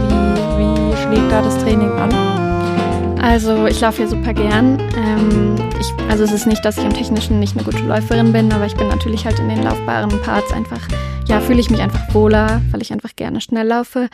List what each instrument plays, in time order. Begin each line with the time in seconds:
Already playing: trombone C3, tenor saxophone C4
0.09 upright bass C#2, trombone F3, hollow-body jazz guitar G3 C4 F4, tenor saxophone F4, kick, snare, ride
0.36 trombone D#3, tenor saxophone D#4, muted upright bass stroke, snare, ride
0.50 upright bass C2, hi-hat pedal
0.76 ride
0.90 upright bass D#2, trombone C#3, tenor saxophone C#4, kick, snare
1.15 trombone C3, hollow-body jazz guitar G3 C4 F4, tenor saxophone C4, kick, ride
1.30 upright bass F2, kick, hi-hat pedal
1.43 snare
1.55 snare, ride
1.70 upright bass G2, trombone A#2, tenor saxophone A#3, kick, ride
1.97 hollow-body jazz guitar F3 D4
2.10 upright bass A2, trombone G3, tenor saxophone G4, kick, hi-hat pedal, ride
2.36 trombone F3, tenor saxophone F4, ride
2.50 upright bass G2
2.64 snare
2.76 hollow-body jazz guitar G3 B3 F4 A4, snare
2.89 upright bass F2, hi-hat pedal, high tom
3.03 high tom
3.17 high tom
3.30 upright bass E2, kick, crash
3.56 hollow-body jazz guitar A3 D4 E4
3.70 upright bass D2, kick, hi-hat pedal, ride
3.96 hollow-body jazz guitar F4, ride
4.10 upright bass C2, hollow-body jazz guitar E4, kick
4.36 hollow-body jazz guitar A3 D4 E4 F4
4.50 upright bass A1, hollow-body jazz guitar G4, kick, hi-hat pedal, ride
4.79 hollow-body jazz guitar G#4
4.90 upright bass G1, hollow-body jazz guitar A#4, kick, ride
5.04 snare
5.16 hollow-body jazz guitar F3 A#3 D4, snare
5.30 upright bass A#1, kick, hi-hat pedal, ride
5.34 hollow-body jazz guitar F4
5.57 hollow-body jazz guitar A4, ride
5.71 upright bass C2, kick, ride
5.75 hollow-body jazz guitar A#4
5.98 hollow-body jazz guitar A#3 E4 C#5
6.10 upright bass D#2, kick, hi-hat pedal, ride
6.15 hollow-body jazz guitar E5
6.28 hollow-body jazz guitar G#5
6.37 muted upright bass stroke, ride
6.41 hollow-body jazz guitar F#5
6.50 upright bass F2, kick, ride
6.55 hollow-body jazz guitar E5
6.77 hollow-body jazz guitar C4 E4 A4
6.90 upright bass E2, kick, hi-hat pedal, ride
7.16 snare, ride
7.30 upright bass G2, kick
7.44 snare
7.58 snare
7.70 upright bass A2, hollow-body jazz guitar A4, kick, hi-hat pedal, ride
7.96 ride
8.10 upright bass B2, hollow-body jazz guitar G#4, kick, ride
8.24 snare
8.37 snare
8.50 upright bass F#2, hollow-body jazz guitar A4, kick, hi-hat pedal, ride
8.76 hollow-body jazz guitar C5, kick
8.90 upright bass E2, kick, ride
9.16 snare
9.30 upright bass G#2, hollow-body jazz guitar A#4, kick, hi-hat pedal, ride
9.56 hollow-body jazz guitar G3 C4 E4, ride
9.70 upright bass A2, hollow-body jazz guitar A4, kick, ride
10.09 upright bass D2, hollow-body jazz guitar B4, kick, hi-hat pedal, ride
10.23 snare
10.35 hollow-body jazz guitar C5, muted upright bass stroke, snare
10.49 upright bass E2, kick, ride
10.75 ride
10.89 upright bass C2, hollow-body jazz guitar D5, kick, hi-hat pedal, ride
11.29 upright bass D2, hollow-body jazz guitar D3 A3 C4 F4 C5, kick, ride
11.54 kick
11.69 upright bass C2, kick, hi-hat pedal, ride
11.74 hollow-body jazz guitar D5
11.83 upright bass A1
11.94 upright bass F1, hollow-body jazz guitar F5, kick, ride
12.08 upright bass G1, kick, snare
12.34 kick
12.48 upright bass B1, kick, hi-hat pedal, ride